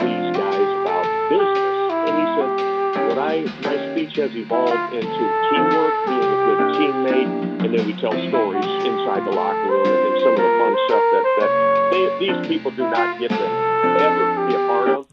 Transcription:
0.00 0.99 F1 medium
0.00 0.31 F3 soft
0.00 0.32 C4 soft
0.00 0.32 D4 soft
0.00 0.37 F4 medium
0.00 0.32 A4 medium
0.00 kick soft
0.00 ride medium
0.34 0.89 G4 medium
0.34 kick medium
0.34 ride medium
0.51 hi-hat pedal medium
0.86 1.38 A4 medium
0.86 ride soft
1.03 2.03 A1 medium
1.03 kick soft
1.03 ride soft
1.38 1.91 G4 medium
1.55 hi-hat pedal medium
1.55 ride medium
1.89 2.43 E4 medium
1.89 ride soft
2.07 2.90 E1 medium
2.07 kick soft
2.07 ride soft
2.41 3.45 G4 medium
2.58 hi-hat pedal soft
2.58 ride medium
2.93 3.10 D#3 medium
2.93 3.10 A3 medium
2.93 3.10 C#4 medium
2.93 3.10 G4 medium
2.93 muted upright bass stroke soft
2.93 ride soft
3.10 4.10 D#2 medium
3.10 kick soft
3.10 ride soft
3.27 snare soft
3.45 snare soft
3.62 3.95 D#3 soft
3.62 3.95 A3 medium
3.62 3.95 C#4 medium
3.62 3.95 G4 medium
3.62 hi-hat pedal medium
3.62 ride medium
3.97 ride soft
4.14 4.97 D2 medium
4.14 kick soft
4.14 ride soft
4.50 4.66 E4 medium
4.50 kick soft
4.66 hi-hat pedal medium
4.66 ride medium
4.71 4.85 F4 medium
5.01 5.17 D#2 medium
5.01 6.09 A4 medium
5.01 kick medium
5.01 ride medium
5.18 6.01 A1 medium
5.56 5.70 D3 medium
5.56 5.70 F3 medium
5.56 5.70 C4 medium
5.56 5.70 E4 medium
5.71 hi-hat pedal medium
5.71 ride medium
6.04 6.20 B1 medium
6.04 7.62 G4 medium
6.04 snare soft
6.21 7.04 C2 medium
6.21 kick soft
6.21 ride medium
6.59 6.73 A#3 medium
6.59 6.73 D4 medium
6.59 6.73 E4 soft
6.73 hi-hat pedal soft
6.73 ride soft
7.07 7.75 A#3 soft
7.07 7.75 D4 medium
7.07 7.75 E4 medium
7.07 muted upright bass stroke soft
7.07 ride soft
7.25 8.25 G1 medium
7.25 high tom soft
7.42 high tom soft
7.60 high tom medium
7.77 snare medium
7.77 hi-hat pedal medium
8.11 8.27 F3 medium
8.11 8.27 A3 medium
8.11 8.27 C4 medium
8.11 8.27 E4 medium
8.11 kick medium
8.11 crash soft
8.28 8.93 F1 medium
8.28 kick soft
8.33 8.43 E4 medium
8.54 8.66 F#4 medium
8.62 9.18 G4 medium
8.62 kick medium
8.62 ride medium
8.79 hi-hat pedal soft
8.98 9.14 E2 medium
9.15 9.31 A2 medium
9.15 9.35 F4 medium
9.15 kick medium
9.32 10.32 D2 medium
9.32 9.71 A4 medium
9.32 kick soft
9.32 ride soft
9.69 10.20 C5 medium
9.84 10.36 D3 medium
9.84 10.35 G3 medium
9.84 10.37 C4 medium
9.84 10.37 F4 soft
9.84 hi-hat pedal medium
9.84 ride medium
10.19 10.36 C5 medium
10.19 ride soft
10.36 11.36 G1 medium
10.36 10.68 G3 medium
10.36 10.68 A#3 medium
10.36 10.69 F4 medium
10.36 10.69 A4 medium
10.36 10.75 A#4 medium
10.36 kick soft
10.36 ride soft
10.74 10.89 C5 medium
10.88 11.21 A#4 medium
10.88 hi-hat pedal medium
10.88 ride medium
11.24 11.39 C5 medium
11.40 12.39 F#1 medium
11.40 12.23 C#5 loud
11.40 kick soft
11.40 ride soft
11.75 ride soft
11.93 hi-hat pedal medium
11.93 ride medium
12.28 12.42 F3 medium
12.28 12.42 C4 medium
12.28 12.43 D4 medium
12.28 12.43 A4 medium
12.43 13.43 F1 medium
12.43 kick soft
12.43 ride medium
12.80 12.95 E4 medium
12.95 13.12 F4 medium
12.95 hi-hat pedal soft
12.95 ride medium
13.30 14.39 A4 loud
13.30 snare medium
13.30 ride medium
13.47 13.95 C2 medium
13.83 14.47 F3 soft
13.83 14.48 C4 medium
13.83 14.48 D4 soft
13.83 14.48 A4 soft
13.98 14.46 F2 medium
13.98 hi-hat pedal soft
13.98 ride medium
14.37 14.98 G4 medium
14.50 14.98 E2 medium
14.50 kick soft
14.50 ride medium
14.86 14.98 E3 medium
14.86 14.98 A#3 medium
14.86 14.98 D4 medium
14.86 14.98 G4 medium

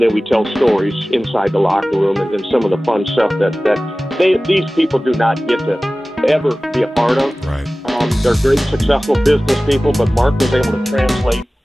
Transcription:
0.00 0.75 G#3 medium
0.00 8.07 F#4 medium
0.00 0.75 B4 medium
0.09 0.16 F#3 medium
0.09 closed hi-hat medium
0.32 0.39 G#3 medium
0.32 closed hi-hat medium
0.45 snare soft
0.56 snare loud
0.56 closed hi-hat medium
0.67 0.77 F#3 medium
0.67 snare medium
0.67 closed hi-hat medium
0.78 0.89 D#3 medium
0.78 8.08 C#4 medium
0.78 8.08 D#5 medium
0.78 closed hi-hat medium
0.90 1.00 D#3 medium
0.90 closed hi-hat soft
1.01 open hi-hat medium
1.24 1.31 C#3 medium
1.24 closed hi-hat medium
1.47 1.69 D#3 medium
1.47 closed hi-hat medium
1.70 1.92 D#4 medium
1.70 closed hi-hat medium
1.82 1.96 A#4 medium
1.93 2.04 D#3 medium
1.93 closed hi-hat medium
2.16 2.22 C#3 medium
2.16 2.51 G#4 medium
2.16 closed hi-hat medium
2.39 closed hi-hat medium
2.51 2.60 A#3 medium
2.62 2.73 D#3 medium
2.62 closed hi-hat medium
2.74 2.83 D#3 medium
2.85 closed hi-hat medium
3.07 3.14 C#3 medium
3.07 closed hi-hat medium
3.20 3.27 A#4 medium
3.30 3.52 D#3 medium
3.30 3.38 A#4 medium
3.30 closed hi-hat medium
3.53 3.75 D#4 medium
3.53 closed hi-hat medium
3.66 3.73 F#4 medium
3.76 3.87 D#3 medium
3.76 3.84 F#4 medium
3.76 closed hi-hat medium
3.99 4.05 C#3 medium
3.99 closed hi-hat medium
4.11 snare soft
4.22 closed hi-hat medium
4.34 4.44 A#3 medium
4.45 4.56 D#3 medium
4.45 closed hi-hat medium
4.57 4.67 D#3 medium
4.57 closed hi-hat soft
4.68 open hi-hat medium
4.90 4.97 C#3 medium
4.90 closed hi-hat medium
5.14 5.36 D#3 medium
5.14 closed hi-hat medium
5.36 5.58 D#4 medium
5.36 closed hi-hat medium
5.49 5.62 A#4 medium
5.59 5.70 D#3 medium
5.59 closed hi-hat medium
5.82 5.89 C#3 medium
5.82 6.18 G#4 medium
5.82 closed hi-hat medium
6.05 closed hi-hat medium
6.17 6.27 A#3 loud
6.17 6.31 D#4 medium
6.28 6.39 D#3 medium
6.28 closed hi-hat medium
6.41 6.50 D#3 medium
6.51 closed hi-hat medium
6.63 6.70 D#4 medium
6.74 6.81 C#3 medium
6.74 6.82 D#4 medium
6.74 closed hi-hat medium
6.97 7.19 D#3 medium
6.97 snare loud
6.97 closed hi-hat medium
7.09 snare loud
7.09 closed hi-hat medium
7.20 7.31 D#4 medium
7.20 snare loud
7.20 closed hi-hat medium
7.43 7.53 C#3 medium
7.43 closed hi-hat medium
7.66 7.72 D#3 medium
7.66 open hi-hat medium
7.88 snare loud
7.88 closed hi-hat medium
8.00 8.10 D#3 medium
8.00 snare medium
8.00 closed hi-hat medium
8.11 8.76 G#1 loud
8.11 8.22 G#3 medium
8.11 11.43 G#3 medium
8.11 11.43 F#4 medium
8.11 11.43 B4 medium
8.11 kick loud
8.11 closed hi-hat medium
8.11 crash medium
8.23 8.33 G#3 medium
8.23 closed hi-hat soft
8.34 kick loud
8.34 open hi-hat medium
8.57 8.64 F#3 medium
8.57 snare loud
8.57 closed hi-hat medium
8.80 8.90 D#2 loud
8.80 9.02 G#3 loud
8.80 kick loud
8.80 closed hi-hat medium
9.03 9.25 G#3 medium
9.03 closed hi-hat medium
9.15 9.28 A#4 medium
9.15 kick medium
9.26 9.68 G#1 medium
9.26 9.37 G#3 medium
9.26 closed hi-hat medium
9.49 9.55 F#3 medium
9.49 9.84 G#4 medium
9.49 snare loud
9.49 closed hi-hat medium
9.71 9.90 G#1 medium
9.71 closed hi-hat medium
9.84 9.93 D#4 loud
9.94 10.60 G#1 medium
9.94 10.06 G#3 medium
9.94 closed hi-hat medium
10.07 10.16 G#3 medium
10.07 kick loud
10.17 kick loud
10.17 closed hi-hat medium
10.40 10.47 F#3 medium
10.40 snare loud
10.40 closed hi-hat medium
10.52 10.59 A#4 medium
10.63 10.73 D#2 loud
10.63 10.85 G#3 medium
10.63 10.71 A#4 medium
10.63 closed hi-hat medium
10.86 11.08 G#3 medium
10.86 closed hi-hat medium
10.98 11.05 F#4 medium
10.98 kick medium
11.09 11.19 B1 medium
11.09 11.20 G#3 medium
11.09 11.17 F#4 medium
11.09 snare loud
11.09 closed hi-hat medium
11.21 kick loud
11.32 11.38 F#3 medium
11.32 closed hi-hat medium

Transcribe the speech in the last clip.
then we tell stories inside the locker room and, and some of the fun stuff that that they these people do not get to ever be a part of. Right. Um, they're great, successful business people, but Mark was able to translate